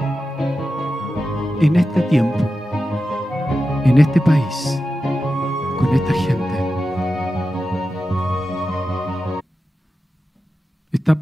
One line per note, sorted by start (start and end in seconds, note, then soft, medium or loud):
0.00 1.09 C#3 soft
0.00 1.02 G#3 soft
0.00 1.14 E4 soft
0.00 1.16 C#5 soft
0.00 0.19 E5 medium
0.00 0.59 G#5 soft
0.19 0.39 C#5 soft
0.38 0.46 C#3 soft
0.38 0.57 C#4 medium
0.38 0.56 E4 soft
0.38 0.58 C5 soft
0.58 0.66 C#3 soft
0.58 0.66 E4 soft
0.58 0.66 G#4 soft
0.58 1.15 A#4 soft
0.58 1.17 C#6 medium
0.77 0.85 C#3 soft
0.77 0.86 E4 soft
0.77 0.86 G#4 soft
0.77 0.86 C#5 soft
0.99 3.42 G#2 soft
1.03 4.93 G#3 soft
1.08 3.46 D#4 soft
1.13 1.24 G#2 medium
1.13 1.35 C4 soft
1.13 1.34 D#4 soft
1.13 1.73 G#4 soft
1.13 3.48 C5 soft
1.17 1.35 G#1 medium
1.17 1.35 D#4 soft
1.17 1.50 C6 medium
1.35 1.43 G#2 soft
1.35 1.43 D#4 soft
1.35 1.44 G#4 soft
1.55 1.63 G#2 soft
1.55 1.63 D#4 soft
1.55 1.63 G#4 soft
1.55 1.64 C5 soft
1.75 1.83 G#2 soft
1.75 1.83 D#4 soft
1.75 1.84 G#4 soft
1.75 2.33 C5 soft
1.75 2.13 A#5 medium
1.94 2.02 G#2 soft
1.94 2.13 C4 soft
1.94 2.12 D#4 medium
1.94 2.13 D#4 soft
2.13 2.33 G#5 medium
2.32 2.41 G#2 soft
2.32 2.41 D#4 soft
2.32 2.40 G#4 soft
2.32 2.41 C5 soft
2.32 2.90 D#5 medium
2.32 2.71 G#5 medium
2.71 2.79 G#2 medium
2.71 2.90 C4 soft
2.71 2.90 D#4 soft
2.71 2.90 A#5 medium
2.90 2.99 G#2 soft
2.90 2.99 D#4 soft
2.90 2.99 G#4 soft
2.90 3.49 C5 medium
2.90 3.28 C6 medium
3.10 3.18 G#2 soft
3.10 3.18 D#4 soft
3.10 3.18 G#4 soft
3.10 3.18 C5 soft
3.29 5.72 C#3 soft
3.29 3.48 F#5 medium
3.35 5.75 F3 soft
3.40 5.70 C#4 soft
3.44 3.67 C#2 medium
3.44 7.34 C#5 soft
3.49 3.57 C#3 medium
3.49 3.67 G#3 medium
3.49 3.67 C#4 medium
3.49 3.67 F4 medium
3.49 3.68 C#5 medium
3.49 4.07 G#5 medium
3.68 3.76 C#3 soft
3.68 3.77 C#4 soft
3.68 3.77 G#4 soft
3.68 3.88 D#5 medium
3.87 3.95 C#3 soft
3.87 3.95 C#4 soft
3.87 3.95 F4 soft
3.87 4.64 C#5 medium
3.87 3.96 C#5 soft
4.06 4.15 C#3 soft
4.06 4.15 C#4 soft
4.06 4.14 G#4 soft
4.06 4.64 A#5 medium
4.25 4.34 C#3 medium
4.25 4.44 G#3 medium
4.25 4.44 C#4 medium
4.25 4.43 F4 soft
4.64 4.72 C#3 soft
4.64 4.73 C#4 soft
4.64 5.21 F4 medium
4.64 4.73 F4 soft
4.64 4.72 C#5 soft
4.64 5.22 G#5 medium
5.03 5.11 C#3 medium
5.03 5.21 G#3 medium
5.03 5.21 C#4 medium
5.03 5.21 F4 medium
5.21 5.30 C#3 soft
5.21 5.30 C#4 soft
5.21 5.29 G#4 soft
5.21 5.80 G#4 soft
5.21 5.80 C#6 medium
5.41 5.49 C#3 soft
5.41 5.49 C#4 medium
5.41 5.49 F4 soft
5.41 5.49 C#5 soft
5.62 9.41 F#2 soft
5.66 9.41 F#3 soft
5.71 9.41 C#4 soft
5.75 5.98 C#4 medium
5.75 5.98 F#4 medium
5.75 9.41 A#4 soft
5.80 5.98 F#1 medium
5.80 5.88 F#2 medium
5.80 5.99 A#4 soft
5.80 6.37 A#4 medium
5.80 6.37 A#5 medium
5.99 6.07 F#2 soft
5.99 6.18 C#4 soft
5.99 6.18 F#4 soft
5.99 6.18 A#4 soft
6.18 6.26 F#2 medium
6.18 6.37 C#4 soft
6.18 6.37 F#4 soft
6.18 6.36 A#4 soft
6.37 6.45 F#2 medium
6.37 6.57 C#4 soft
6.37 6.56 F#4 soft
6.37 6.56 A#4 soft
6.37 6.96 C#5 medium
6.37 6.75 G#5 medium
6.57 6.64 F#2 medium
6.57 6.74 C#4 soft
6.57 6.74 F#4 soft
6.57 6.75 A#4 soft
6.75 6.84 F#2 soft
6.75 6.94 C#4 soft
6.75 6.94 F#4 soft
6.75 6.93 A#4 soft
6.75 6.95 F#5 medium
6.94 7.03 F#2 medium
6.94 7.13 C#4 soft
6.94 7.13 F#4 soft
6.94 7.13 A#4 soft
6.94 7.52 D#5 medium
6.94 7.34 F#5 medium
7.14 7.22 F#2 medium
7.14 7.31 C#4 soft
7.14 7.32 F#4 soft
7.14 7.32 A#4 soft
7.33 7.41 F#2 medium
7.33 7.51 C#4 soft
7.33 7.52 F#4 soft
7.33 7.50 A#4 soft
7.33 7.41 G#5 medium
7.51 7.61 F#2 medium
7.51 7.71 C#4 soft
7.51 7.71 F#4 soft
7.51 7.69 A#4 soft
7.51 7.61 C#5 medium
7.51 7.85 A#5 medium
7.70 7.79 F#2 soft
7.70 7.89 C#4 soft
7.70 7.89 F#4 soft
7.70 7.88 A#4 soft
7.70 7.81 A#4 medium
7.89 7.98 F#2 medium
7.89 8.08 C#4 soft
7.89 8.08 F#4 soft
7.89 8.08 A#4 soft
7.89 9.23 D#5 medium
8.09 8.28 F#1 medium
8.09 8.17 F#2 medium
8.09 8.27 C#4 soft
8.09 8.28 F#4 medium
8.09 8.28 A#4 soft
8.09 8.67 C#6 medium
8.29 8.37 F#2 soft
8.29 8.47 C#4 soft
8.29 8.47 F#4 soft
8.29 8.48 A#4 soft
8.48 8.56 F#2 soft
8.48 8.66 C#4 soft
8.48 8.66 F#4 soft
8.48 8.67 A#4 soft
8.68 8.75 F#2 soft
8.68 8.86 C#4 soft
8.68 8.86 F#4 soft
8.68 8.86 A#4 soft
8.68 9.07 C6 medium
8.87 8.94 F#2 soft
8.87 9.05 C#4 soft
8.87 9.04 F#4 soft
8.87 9.04 A#4 soft
9.05 9.14 F#2 soft
9.05 9.24 C#4 soft
9.05 9.24 F#4 soft
9.05 9.24 A#4 soft
9.05 9.24 A#5 medium
9.25 9.33 F#2 medium
9.25 9.41 C#4 soft
9.25 9.41 F#4 soft
9.25 9.41 A#4 soft
9.25 9.41 C#5 soft
9.25 9.41 A#5 medium